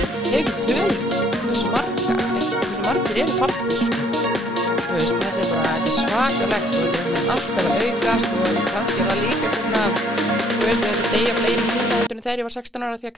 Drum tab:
HH |xxoxxxoxxxoxxxox|xxoxxxoxxxoxxxox|xxoxxxoxxxoxxxox|xxoxxxoxxxoxxxox|
SD |o---o---o---o---|o---o---o---o---|o---o---o---o---|o---o---o---o---|
CG |----------------|----------------|----------------|----------------|
BD |o---o---o---o---|o-o-o---o---o---|o---o---o---o---|o-o-o---o---o---|

HH |xxoxxxoxxxoxxxox|xxoxxxoxxxoxxxox|xxoxxxo-xxoxxxox|
SD |o-o-o-o-o-o-o-o-|o-o-o-o-o-o-o-o-|oooooooooooooooo|
CG |-------o-----o-o|-------o-oo---o-|-------o-----o-o|
BD |o---o---o---o---|o-o-o---o---o---|o---o---o---o---|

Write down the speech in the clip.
hef ekki töluna hversu marga, veginn, hversu margir eru farnir, sko. Þú veist, þetta er bara, þetta er svakalegt og þetta er einhvern veginn alltaf að aukast og einmitt kannski er það líka eitthvað svona þú veist, þetta deyja fleiri núna heldur en þegar ég var 16 ára því að